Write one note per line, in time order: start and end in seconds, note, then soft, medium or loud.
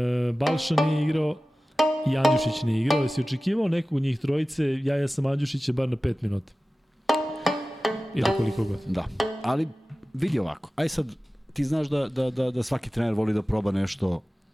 0.47 0.77 C4 soft
0.78 1.78 D4 medium
1.79 2.23 D#4 medium
2.25 2.62 D#4 medium
2.62 2.88 D4 medium
2.90 4.67 D4 medium
7.09 7.44 D#4 medium
7.46 7.83 D4 medium
7.85 8.25 A3 soft
8.25 9.17 G3 medium
9.20 11.90 A3 medium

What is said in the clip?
Balša nije igrao i Andjušić nije igrao. Jesi očekivao nekog njih trojice, ja ja sam Andjušića bar na 5 minuta. Ili da, koliko god. Da, ali vidi ovako, aj sad ti znaš da, da, da, da svaki trener voli da proba nešto.